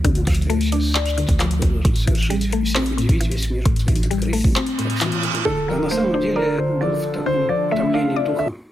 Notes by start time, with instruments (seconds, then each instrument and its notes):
Already playing: synth pluck F3 D5
0.05 808-style bass D2, synth pluck D3, kick, closed hi-hat
0.15 closed hi-hat
0.27 808-style bass D2, synth pluck F3, kick, closed hi-hat
0.35 closed hi-hat
0.42 closed hi-hat
0.50 synth pluck A3, closed hi-hat
0.61 closed hi-hat
0.72 synth pluck D4, closed hi-hat
0.95 synth pluck D5, clap, closed hi-hat
1.06 closed hi-hat
1.17 synth pluck D3, closed hi-hat
1.29 808-style bass D2, kick, closed hi-hat
1.39 synth pluck F3, clap, closed hi-hat
1.51 closed hi-hat
1.62 808-style bass D2, kick, closed hi-hat
1.85 808-style bass A1, synth pluck A2, kick, closed hi-hat
1.96 closed hi-hat
2.07 808-style bass A1, synth pluck E3, kick, closed hi-hat
2.15 closed hi-hat
2.22 closed hi-hat
2.30 synth pluck G3, closed hi-hat
2.41 closed hi-hat
2.52 synth pluck A3, closed hi-hat
2.75 synth pluck C4, clap, closed hi-hat
2.86 closed hi-hat
2.97 synth pluck A2, closed hi-hat
3.09 808-style bass A1, kick, closed hi-hat
3.20 synth pluck E3, closed hi-hat
3.31 closed hi-hat
3.43 closed hi-hat
3.65 808-style bass A1, synth pluck A2, kick, closed hi-hat
3.76 closed hi-hat
3.88 808-style bass A1, synth pluck E3, kick, closed hi-hat
3.96 closed hi-hat
4.03 closed hi-hat
4.11 synth pluck G3, closed hi-hat
4.22 closed hi-hat
4.33 synth pluck A3, open hi-hat
4.44 808-style bass A1, kick
4.56 synth pluck C4, clap, closed hi-hat, reverse cymbal
4.66 closed hi-hat
4.78 synth pluck A2, closed hi-hat
4.90 closed hi-hat
5.01 synth pluck E3, clap, closed hi-hat
5.12 closed hi-hat
5.23 closed hi-hat
5.35 closed hi-hat
5.45 synth pluck D3, analog synth pad D3 D4 F4 A4, grand piano A4, impact
5.68 synth pluck F3, grand piano A#4
5.91 synth pluck A3, grand piano C5
6.13 synth pluck D4, grand piano C5
6.36 grand piano A#4, synth pluck D5
6.58 synth pluck D3, grand piano C5
6.81 synth pluck F3, grand piano D5
7.26 synth pluck D3, grand piano C5
7.49 synth pluck F3, grand piano D5
7.71 synth pluck A3, grand piano E5
7.94 synth pluck D4, grand piano F5
8.16 synth pluck D5
8.38 synth pluck D3, grand piano E5